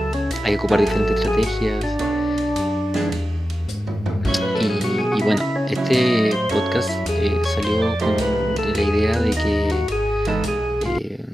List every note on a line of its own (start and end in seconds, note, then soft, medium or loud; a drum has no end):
0.00 0.29 C#2 medium
0.00 0.13 A4 medium
0.13 0.31 C#4 medium
0.13 ride soft
0.30 0.85 B1 medium
0.30 0.69 E4 medium
0.30 hi-hat pedal medium
0.30 ride medium
0.68 1.40 F#3 medium
0.68 1.41 B3 medium
0.68 1.41 E4 medium
0.68 0.88 G#4 medium
0.68 1.41 A4 medium
0.68 ride soft
0.86 1.41 A1 medium
0.86 ride medium
0.91 1.26 A4 medium
1.24 1.44 G#4 medium
1.24 ride soft
1.42 1.97 G#1 medium
1.42 hi-hat pedal medium
1.42 ride medium
1.46 1.82 F#4 medium
1.81 3.09 D4 medium
1.81 ride soft
1.99 2.54 B1 medium
1.99 2.34 B3 medium
1.99 2.34 D4 medium
1.99 2.34 A4 medium
1.99 2.35 C#5 medium
1.99 ride medium
2.38 ride soft
2.56 3.10 F#2 medium
2.56 hi-hat pedal medium
2.56 ride medium
2.94 3.11 E3 medium
2.94 3.11 B3 medium
2.94 3.11 D4 medium
2.94 3.11 G#4 medium
2.94 snare soft
2.94 ride soft
3.12 3.66 E2 medium
3.12 ride medium
3.50 ride soft
3.68 4.23 G#2 medium
3.68 hi-hat pedal medium
3.87 floor tom medium
4.06 floor tom medium
4.25 4.79 A2 medium
4.25 5.12 F#3 medium
4.25 5.12 C#4 medium
4.25 5.12 E4 medium
4.25 4.45 C#5 medium
4.25 kick medium
4.25 crash medium
4.42 4.61 B4 medium
4.55 4.68 A4 loud
4.63 ride soft
4.70 4.80 G#4 medium
4.81 5.36 B2 medium
4.81 5.01 F#4 medium
4.81 hi-hat pedal medium
4.81 ride medium
4.98 5.18 G#4 medium
5.12 5.15 F#4 medium
5.19 5.32 E4 medium
5.19 ride soft
5.31 5.37 D#4 medium
5.37 5.92 C#3 medium
5.37 5.57 E4 medium
5.37 ride medium
5.56 5.67 C#4 medium
5.75 6.46 F#3 medium
5.75 6.47 C#4 medium
5.75 6.47 E4 medium
5.75 ride soft
5.93 6.48 A2 medium
5.93 6.31 D#5 medium
5.93 hi-hat pedal medium
5.93 ride medium
6.31 6.50 C5 medium
6.31 ride soft
6.49 7.04 F#2 medium
6.49 7.37 F#3 medium
6.49 7.37 C#4 medium
6.49 7.37 E4 medium
6.49 7.37 A4 medium
6.49 6.87 C#5 medium
6.49 ride medium
6.87 7.06 E4 medium
6.87 ride soft
7.05 7.60 E2 medium
7.05 7.44 G#4 medium
7.05 hi-hat pedal medium
7.05 ride medium
7.43 7.62 C#5 loud
7.43 ride soft
7.62 8.17 F2 medium
7.62 7.82 C5 medium
7.62 ride medium
7.82 8.00 D5 loud
7.99 8.71 F3 medium
7.99 8.72 A3 medium
7.99 8.72 D#4 medium
7.99 8.72 G4 medium
7.99 8.19 C5 medium
7.99 ride soft
8.17 8.73 C2 medium
8.17 8.57 B4 medium
8.17 hi-hat pedal medium
8.17 ride medium
8.56 8.75 A4 medium
8.56 ride medium
8.74 9.29 E2 medium
8.74 9.13 G#4 medium
8.74 ride medium
9.13 9.32 B3 medium
9.13 ride soft
9.31 9.86 D#2 loud
9.31 hi-hat pedal medium
9.31 ride medium
9.37 9.71 D#4 medium
9.70 9.88 F#4 medium
9.70 ride soft
9.88 10.42 G#1 medium
9.88 ride medium
9.92 10.27 G#4 medium
10.25 10.43 E3 medium
10.25 10.43 G#3 medium
10.25 10.43 B3 medium
10.25 10.43 D#4 medium
10.25 10.45 A4 loud
10.25 ride soft
10.44 10.98 B1 loud
10.44 hi-hat pedal medium
10.44 ride medium
10.48 10.83 G#4 medium
10.81 ride medium
10.85 10.98 F4 medium